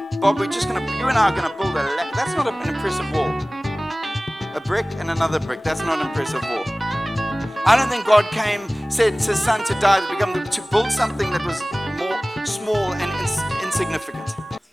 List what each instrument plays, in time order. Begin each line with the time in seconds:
0.00 steel-string acoustic guitar E4, muted steel-string acoustic guitar stroke
0.12 shekere
0.24 clean electric guitar C#4, high conga
0.37 steel-string acoustic guitar F#3 A3 E4, clean electric guitar D4, low conga, low agogo, shekere
0.50 clean electric guitar F4
0.62 fingered electric bass D2, clean electric guitar F#4, shekere
0.75 clean electric guitar A4, low agogo
0.87 steel-string acoustic guitar F#3 A3 E4, clean electric guitar C#5, shekere
1.00 steel-string acoustic guitar A3 E4, clean electric guitar B4
1.11 steel-string acoustic guitar F#3, clean electric guitar A4, low agogo, shekere
1.15 steel-string acoustic guitar A3 E4
1.23 clean electric guitar A#4, high conga
1.36 steel-string acoustic guitar F#3 A3 E4, clean electric guitar B4, low conga, shekere
1.61 fingered electric bass D2, steel-string acoustic guitar F#3 C#4 D4, clean electric guitar D5, low agogo, shekere
1.76 clean electric guitar C#5
1.89 clean electric guitar B4, shekere
2.00 steel-string acoustic guitar C#4 D4, clean electric guitar A4, low agogo
2.13 clean electric guitar B4, shekere
2.26 clean electric guitar F#4, high conga
2.37 steel-string acoustic guitar F#3 C#4 D4, muted clean electric guitar stroke, low conga, low agogo, shekere
2.50 clean electric guitar B3
2.63 fingered electric bass D2, clean electric guitar D4, shekere
2.74 clean electric guitar E4, low agogo
2.87 steel-string acoustic guitar F#3 C#4, clean electric guitar F#4, shekere
2.91 steel-string acoustic guitar D4
3.01 steel-string acoustic guitar C#4 D4, clean electric guitar G4
3.13 steel-string acoustic guitar F#3 C#4 D4, clean electric guitar F#4, low agogo, shekere
3.27 high conga
3.39 steel-string acoustic guitar F#3 C#4 D4, low conga, shekere
3.52 clean electric guitar C#4
3.64 fingered electric bass G1, steel-string acoustic guitar G3 A3 D4, clean electric guitar D4, low agogo, shekere
3.78 clean electric guitar D#4
3.90 clean electric guitar E4, shekere
4.03 steel-string acoustic guitar A3 D4, clean electric guitar G4, low agogo
4.15 shekere
4.28 high conga
4.39 steel-string acoustic guitar G3 A3 D4, low conga, low agogo, shekere
4.65 fingered electric bass G1, shekere
4.79 low agogo
4.90 steel-string acoustic guitar G3 A3 D4, shekere
5.04 steel-string acoustic guitar A3 D4
5.16 steel-string acoustic guitar G3 A3 D4, low agogo, shekere
5.29 high conga
5.41 steel-string acoustic guitar G3 A3 D4, low conga, shekere
5.65 fingered electric bass A1, steel-string acoustic guitar E3 A3 C#4, low agogo, shekere
5.80 clean electric guitar G4
5.90 clean electric guitar F#4, shekere
6.03 steel-string acoustic guitar A3 C#4, clean electric guitar D#4, high conga, low agogo
6.15 clean electric guitar E4, high conga, shekere
6.26 clean electric guitar A4, high conga
6.35 clean electric guitar C#5
6.41 steel-string acoustic guitar E3 A3 C#4, clean electric guitar E5, low conga, low agogo, shekere
6.56 clean electric guitar D5
6.66 fingered electric bass A1, clean electric guitar C#5, shekere
6.81 clean electric guitar B4, low agogo
6.91 steel-string acoustic guitar E3 A3 C#4, clean electric guitar C#5, low conga, shekere
7.04 steel-string acoustic guitar A3 C#4, clean electric guitar D5
7.16 steel-string acoustic guitar E3 A3 C#4, clean electric guitar C#5, low agogo, shekere
7.30 clean electric guitar C#4, high conga
7.40 steel-string acoustic guitar E3 A3, muted clean electric guitar stroke, low conga, shekere
7.45 steel-string acoustic guitar C#4
7.56 clean electric guitar C#5
7.66 fingered electric bass D2, steel-string acoustic guitar A3 D4 F#4, clean electric guitar D5, muted steel-string acoustic guitar stroke, low agogo, shekere
7.81 clean electric guitar C#5
7.91 clean electric guitar B4, shekere
8.05 steel-string acoustic guitar F#4, clean electric guitar A#4, low agogo
8.10 steel-string acoustic guitar A3 D4
8.17 clean electric guitar A4, shekere
8.32 high conga
8.43 low conga, low agogo, shekere
8.47 steel-string acoustic guitar E3 A3 D4 F#4
8.69 fingered electric bass D2, shekere
8.82 low agogo
8.95 steel-string acoustic guitar E3 D4 F#4, muted steel-string acoustic guitar stroke, shekere
9.09 steel-string acoustic guitar A3 D4 F#4
9.19 steel-string acoustic guitar E3 A3 D4 F#4, low agogo, shekere
9.33 clean electric guitar G4, high conga
9.44 steel-string acoustic guitar E3 A3 D4, clean electric guitar A4, low conga, shekere
9.49 steel-string acoustic guitar F#4
9.59 clean electric guitar A#4
9.70 fingered electric bass D2, steel-string acoustic guitar F#3 C#4 D4, clean electric guitar B4, low agogo, shekere
9.85 clean electric guitar A4
9.95 clean electric guitar B4, shekere
10.08 steel-string acoustic guitar C#4 D4, clean electric guitar G4, low agogo
10.20 clean electric guitar F#4, shekere
10.34 clean electric guitar D4, high conga
10.45 steel-string acoustic guitar F#3 C#4, low conga, low agogo, shekere
10.49 steel-string acoustic guitar D4
10.72 fingered electric bass D2, clean electric guitar F#5, shekere
10.84 clean electric guitar G5, low agogo
10.97 steel-string acoustic guitar F#3 C#4 D4, clean electric guitar E5, shekere
11.10 steel-string acoustic guitar C#4 D4, muted clean electric guitar stroke
11.22 steel-string acoustic guitar F#3 C#4 D4, clean electric guitar D5, low agogo, shekere
11.32 clean electric guitar C#5, high conga
11.40 clean electric guitar D5
11.48 steel-string acoustic guitar F#3 C#4 D4, clean electric guitar E5, low conga, shekere
11.60 clean electric guitar C#5
11.71 fingered electric bass G1, steel-string acoustic guitar G3 A3 D4, clean electric guitar B4, low agogo, shekere
11.86 clean electric guitar D4
11.98 clean electric guitar G4, shekere
12.09 steel-string acoustic guitar A3 D4, clean electric guitar B4, low agogo
12.23 clean electric guitar A4, shekere
12.36 clean electric guitar D4, high conga
12.47 steel-string acoustic guitar G3 A3 D4, low conga, low agogo, shekere
12.74 fingered electric bass G1, clean electric guitar A4, shekere
12.87 clean electric guitar D4, low agogo
12.99 steel-string acoustic guitar G3 A3 D4, clean electric guitar G4, shekere
13.10 steel-string acoustic guitar A3 D4, clean electric guitar B4
13.23 steel-string acoustic guitar G3 A3 D4, clean electric guitar A4, low agogo, shekere
13.37 clean electric guitar B4, high conga
13.48 steel-string acoustic guitar G3 A3 D4, clean electric guitar C#5, low conga, shekere
13.64 clean electric guitar D5
13.74 fingered electric bass A1, steel-string acoustic guitar E3 A3 C#4, clean electric guitar C#5, low agogo, shekere
14.01 shekere
14.14 steel-string acoustic guitar A3 C#4, high conga, low agogo
14.27 shekere
14.38 high conga
14.51 steel-string acoustic guitar E3 A3 C#4, low conga, low agogo, shekere